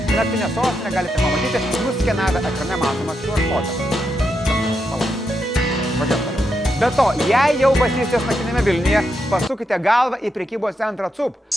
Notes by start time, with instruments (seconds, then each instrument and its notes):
0.07 picked electric bass A1, clean electric guitar A3 B3 E4 A4 C#5, tonewheel organ B4 A5 C#6, kick, open hi-hat, maracas
0.13 electric slide guitar C#5
0.21 picked electric bass A2, maracas
0.36 open hi-hat, maracas
0.47 picked electric bass A1, maracas
0.63 snare, open hi-hat, maracas
0.78 maracas
0.90 picked electric bass A1, electric slide guitar C#5, open hi-hat, maracas
1.04 electric slide guitar D#5, maracas
1.17 picked electric bass B1, clean electric guitar B2 F#3 B3 D#4 F#4 B4, tonewheel organ B4, kick, crash, maracas
1.21 tonewheel organ F#5 D#6
1.32 snare
1.45 open hi-hat, maracas
1.58 picked electric bass B1, snare
1.72 snare, open hi-hat, maracas
1.76 electric slide guitar B4
2.00 picked electric bass G#2, kick, open hi-hat, maracas
2.17 electric slide guitar A4
2.27 electric slide guitar A4, kick, open hi-hat, maracas
2.41 picked electric bass B1, snare, maracas
2.55 open hi-hat, maracas
2.71 electric slide guitar B4
2.82 picked electric bass F#2, electric slide guitar G#4, snare, open hi-hat, maracas
2.96 maracas
3.08 open hi-hat, maracas
3.23 picked electric bass G#1, electric slide guitar A4, maracas
3.35 picked electric bass E2, clean electric guitar E3 F#3 B3 E4 G#4, tonewheel organ G#4 E6, electric slide guitar B4, kick, open hi-hat, maracas
3.64 open hi-hat, maracas
3.78 picked electric bass C#2, electric slide guitar C#5, maracas
3.91 electric slide guitar B4, snare, open hi-hat, maracas
4.18 picked electric bass A#1, electric slide guitar E5, kick, open hi-hat, maracas
4.45 picked electric bass A1, clean electric guitar A3 B3 E4 A4 C#5, tonewheel organ B4 A5 C#6, kick, open hi-hat, maracas
4.59 picked electric bass A2, snare
4.73 open hi-hat, maracas
4.86 picked electric bass A1
4.99 snare, open hi-hat, maracas
5.13 maracas
5.27 picked electric bass A1, electric slide guitar C#5, open hi-hat, maracas
5.41 electric slide guitar B4, maracas
5.55 picked electric bass B1, clean electric guitar B2 D#3 F#3 B3 D#4 B4, tonewheel organ F#5 D#6, kick, crash, maracas
5.70 snare
5.83 open hi-hat, maracas
5.95 picked electric bass B1, maracas
6.10 electric slide guitar C#5, snare, open hi-hat, maracas
6.38 picked electric bass G#2, kick, open hi-hat, maracas
6.52 electric slide guitar D#5
6.65 electric slide guitar F#5, kick, open hi-hat, maracas
6.79 picked electric bass B1, snare, maracas
6.92 open hi-hat, maracas
7.19 picked electric bass F#2, electric slide guitar C#5, snare, open hi-hat, maracas
7.34 maracas
7.47 electric slide guitar B4, open hi-hat, maracas
7.61 picked electric bass D#2, maracas
7.74 picked electric bass E2, clean electric guitar E3 F#3 B3 F#4 G#4, tonewheel organ G#4 E6, kick, open hi-hat, maracas
7.88 snare
8.03 open hi-hat, maracas
8.16 picked electric bass C#2, snare
8.30 snare, open hi-hat, maracas
8.44 maracas
8.58 picked electric bass C#2, kick, open hi-hat, maracas
8.72 maracas
8.84 picked electric bass B1, clean electric guitar B2 D#3 F#3 C#4 D#4, tonewheel organ B4 D#5 C#6, kick, open hi-hat, maracas
8.98 picked electric bass B2, maracas
9.12 picked electric bass D#2, open hi-hat, maracas
9.39 picked electric bass C#2, snare, maracas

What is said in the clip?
Naktinę sostinę galite pamatyti nuskenavę ekrane matomą QR kodą. Skanuokit, palauksiu. Važiuojam toliau. Be to, jei jau bastysitės naktinėme Vilniuje, pasukite galvą į prekybos centrą CUP.